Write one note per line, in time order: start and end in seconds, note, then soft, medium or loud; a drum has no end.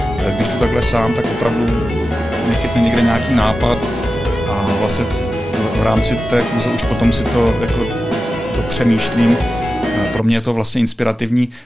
0.00 0.15 C#2 medium
0.00 0.19 C#4 medium
0.00 0.18 G#4 medium
0.00 0.21 F#5 medium
0.18 0.55 F#2 medium
0.18 0.39 F#4 medium
0.18 0.40 A4 medium
0.18 0.63 E5 medium
0.18 kick medium
0.18 snare soft
0.18 closed hi-hat medium
0.40 0.62 C#4 medium
0.40 0.60 F#4 medium
0.40 snare loud
0.40 closed hi-hat medium
0.61 0.83 E1 medium
0.61 0.83 F#4 medium
0.61 0.82 A4 medium
0.61 2.07 A4 medium
0.61 kick medium
0.61 closed hi-hat medium
0.82 1.19 F#1 medium
0.82 1.02 A4 medium
0.82 1.04 C#5 medium
0.82 kick loud
0.82 closed hi-hat loud
1.03 1.44 F#4 medium
1.03 1.44 A4 medium
1.03 closed hi-hat medium
1.24 1.44 A1 medium
1.24 snare loud
1.24 closed hi-hat medium
1.46 1.66 B1 medium
1.46 1.68 D#4 medium
1.46 1.67 F#4 medium
1.46 closed hi-hat medium
1.68 1.91 C#2 medium
1.68 1.90 C#4 medium
1.68 1.89 G#4 medium
1.68 kick medium
1.68 closed hi-hat medium
1.89 2.27 D#2 medium
1.89 2.10 F#4 medium
1.89 2.11 A4 medium
1.89 closed hi-hat medium
2.11 2.33 C#4 soft
2.11 2.32 F#4 medium
2.11 2.52 C#5 medium
2.11 snare medium
2.32 2.51 F#1 medium
2.32 2.54 F#4 medium
2.32 2.53 A4 medium
2.32 snare medium
2.43 snare medium
2.52 3.36 E1 medium
2.52 2.85 F#3 medium
2.52 2.85 G#3 medium
2.52 2.84 B3 medium
2.52 2.84 E4 medium
2.52 2.74 G#4 medium
2.52 2.75 B4 medium
2.52 2.94 E5 loud
2.52 kick loud
2.52 crash medium
2.75 2.95 E4 medium
2.75 2.97 G#4 medium
2.75 closed hi-hat medium
2.85 3.08 E2 medium
2.85 3.08 B2 medium
2.85 3.07 F#3 medium
2.85 3.07 G#3 medium
2.85 3.06 B3 medium
2.85 3.05 E4 medium
2.95 3.18 B3 medium
2.95 3.17 E4 medium
2.95 3.33 D#5 loud
2.95 snare loud
2.95 closed hi-hat medium
3.06 3.50 F#3 soft
3.06 3.49 G#3 soft
3.06 3.48 B3 soft
3.06 3.48 E4 medium
3.18 3.39 C#4 medium
3.18 3.39 E4 medium
3.18 closed hi-hat medium
3.34 3.79 C#5 medium
3.34 3.38 D#5 medium
3.39 3.58 E2 medium
3.39 3.60 B3 medium
3.39 3.61 F#4 medium
3.39 kick medium
3.39 closed hi-hat medium
3.49 3.72 F#3 soft
3.49 3.71 G#3 soft
3.49 3.70 B3 soft
3.49 3.69 E4 soft
3.60 3.97 B1 medium
3.60 3.82 E4 medium
3.60 3.82 G#4 medium
3.60 kick medium
3.60 closed hi-hat medium
3.70 3.93 F#3 soft
3.70 3.92 G#3 soft
3.70 3.91 B3 soft
3.70 3.90 E4 soft
3.82 4.04 B3 medium
3.82 4.03 F#4 medium
3.82 snare loud
3.82 closed hi-hat medium
3.92 4.23 F#3 soft
3.92 4.24 G#3 soft
3.92 4.24 B3 medium
3.92 4.25 E4 soft
4.03 4.22 F#1 medium
4.03 4.24 G#4 soft
4.03 4.24 B4 medium
4.03 4.25 B4 medium
4.03 kick medium
4.03 closed hi-hat medium
4.24 4.43 E1 loud
4.24 4.55 F#3 soft
4.24 4.55 G#3 medium
4.24 4.55 B3 medium
4.24 4.54 E4 medium
4.24 4.45 G#4 medium
4.24 4.46 B4 medium
4.24 5.59 B4 medium
4.24 kick loud
4.24 closed hi-hat loud
4.46 4.74 E1 medium
4.46 4.67 E4 medium
4.46 4.68 G#4 medium
4.46 closed hi-hat medium
4.56 4.79 E2 medium
4.56 4.79 B2 medium
4.56 4.78 F#3 medium
4.56 4.78 G#3 medium
4.56 4.77 B3 medium
4.56 4.76 E4 medium
4.67 4.90 B3 medium
4.67 4.88 E4 medium
4.67 snare loud
4.67 closed hi-hat medium
4.77 5.22 F#3 medium
4.77 5.22 G#3 soft
4.77 5.20 B3 medium
4.77 5.21 E4 medium
4.89 5.26 E1 medium
4.89 5.11 C#4 medium
4.89 5.10 E4 medium
4.89 closed hi-hat medium
5.10 5.33 B3 medium
5.10 5.32 F#4 medium
5.10 kick medium
5.10 closed hi-hat medium
5.21 5.43 F#3 soft
5.21 5.43 G#3 soft
5.21 5.42 B3 medium
5.21 5.41 E4 medium
5.31 5.69 F#1 medium
5.31 5.54 E4 medium
5.31 5.53 G#4 medium
5.31 snare soft
5.31 closed hi-hat medium
5.42 5.65 F#3 soft
5.42 5.64 G#3 soft
5.42 5.63 B3 soft
5.42 5.62 E4 soft
5.53 5.75 B3 soft
5.53 5.74 F#4 medium
5.53 5.98 C#5 medium
5.53 snare loud
5.53 closed hi-hat medium
5.63 5.74 F#3 soft
5.63 5.75 G#3 soft
5.63 5.75 B3 medium
5.63 5.74 E4 medium
5.74 6.66 A1 medium
5.74 6.29 A2 medium
5.74 6.28 E3 medium
5.74 6.28 A3 medium
5.74 6.27 C#4 medium
5.74 5.95 E4 medium
5.74 6.27 E4 medium
5.74 5.96 B4 medium
5.74 kick medium
5.74 closed hi-hat medium
5.96 6.18 E4 medium
5.96 6.17 A4 medium
5.96 6.38 E5 loud
5.96 kick loud
5.96 closed hi-hat loud
6.17 6.40 D#4 medium
6.17 6.39 F#4 medium
6.17 closed hi-hat medium
6.28 6.51 A2 soft
6.28 6.51 E3 medium
6.28 6.50 A3 medium
6.28 6.50 C#4 medium
6.28 6.48 E4 medium
6.39 6.60 C#4 medium
6.39 6.59 E4 medium
6.39 6.84 D#5 medium
6.39 snare loud
6.39 closed hi-hat medium
6.49 6.94 A3 soft
6.49 6.93 C#4 soft
6.49 6.91 E4 medium
6.61 6.82 C#4 medium
6.61 6.82 E4 medium
6.61 closed hi-hat medium
6.82 7.01 A2 loud
6.82 7.04 C#4 medium
6.82 7.03 F#4 medium
6.82 7.23 C#5 medium
6.82 kick loud
6.82 closed hi-hat medium
6.92 7.16 A3 soft
6.92 7.14 C#4 soft
6.92 7.13 E4 medium
7.04 7.49 C#2 medium
7.04 7.25 E4 medium
7.04 7.25 G#4 medium
7.04 kick medium
7.04 closed hi-hat medium
7.14 7.37 A3 soft
7.14 7.36 C#4 soft
7.14 7.34 E4 soft
7.25 7.47 C#4 medium
7.25 7.47 F#4 medium
7.25 snare loud
7.25 closed hi-hat medium
7.36 7.68 A3 soft
7.36 7.68 C#4 soft
7.36 7.68 E4 medium
7.47 7.65 G#1 medium
7.47 7.69 G#4 medium
7.47 7.68 B4 medium
7.47 7.54 B4 medium
7.47 kick medium
7.47 closed hi-hat medium
7.63 7.69 C#5 medium
7.68 7.87 A1 medium
7.68 8.00 E3 medium
7.68 8.00 A3 medium
7.68 8.00 C#4 medium
7.68 7.90 E4 medium
7.68 8.00 E4 medium
7.68 7.90 A4 medium
7.68 9.02 B4 medium
7.68 kick loud
7.68 closed hi-hat loud
7.90 8.18 A1 medium
7.90 8.12 D#4 medium
7.90 8.12 F#4 medium
7.90 closed hi-hat medium
8.01 8.23 A2 medium
8.01 8.23 E3 medium
8.01 8.23 A3 medium
8.01 8.22 C#4 medium
8.01 8.20 E4 medium
8.11 8.33 C#4 medium
8.11 8.32 E4 medium
8.11 snare loud
8.11 closed hi-hat medium
8.21 8.66 A3 soft
8.21 8.65 C#4 soft
8.21 8.63 E4 medium
8.33 8.70 A1 medium
8.33 8.54 C#4 medium
8.33 8.55 E4 medium
8.33 closed hi-hat medium
8.54 8.76 C#4 medium
8.54 8.76 F#4 medium
8.54 kick medium
8.54 closed hi-hat medium
8.65 8.86 A3 soft
8.65 8.86 C#4 soft
8.65 8.84 E4 medium
8.76 9.13 A1 medium
8.76 8.98 E4 medium
8.76 8.97 G#4 medium
8.76 snare soft
8.76 closed hi-hat medium
8.85 9.08 A3 soft
8.85 9.07 C#4 soft
8.85 9.05 E4 soft
8.97 9.19 C#4 medium
8.97 9.19 F#4 medium
8.97 9.42 C#5 medium
8.97 snare medium
9.07 9.39 A3 soft
9.07 9.40 C#4 soft
9.07 9.40 E4 soft
9.18 9.37 A1 medium
9.18 9.41 G#4 soft
9.18 9.39 B4 medium
9.18 snare medium
9.29 snare medium
9.39 10.19 B1 medium
9.39 9.71 F#3 medium
9.39 9.71 B3 medium
9.39 9.79 D#4 medium
9.39 9.71 D#4 medium
9.39 9.79 F#4 medium
9.39 9.61 F#4 medium
9.39 9.70 F#4 medium
9.39 9.79 B4 medium
9.39 9.62 B4 medium
9.39 9.81 F#5 loud
9.39 kick loud
9.39 closed hi-hat loud
9.39 tambourine soft
9.62 9.84 E4 medium
9.62 9.83 G#4 medium
9.62 closed hi-hat medium
9.62 tambourine medium
9.72 9.94 B2 soft
9.72 9.94 F#3 medium
9.72 9.94 B3 medium
9.72 9.93 D#4 medium
9.72 9.91 F#4 medium
9.83 10.19 D#4 medium
9.83 10.05 D#4 medium
9.83 10.19 F#4 medium
9.83 10.05 F#4 medium
9.83 10.19 B4 medium
9.83 10.19 D#5 loud
9.83 snare loud
9.83 closed hi-hat medium
9.83 tambourine medium
9.92 10.19 B3 soft
9.92 10.19 D#4 soft
9.92 10.19 F#4 soft
10.04 10.19 C#4 medium
10.04 10.19 E4 medium
10.04 closed hi-hat medium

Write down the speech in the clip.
eh, když tu takhle sám, tak opravdu eh, mě chytne někde nějaký nápad a vlastně v, v rámci té chůze už potom si to jako dopřemýšlím, pro mě je to vlastně inspirativní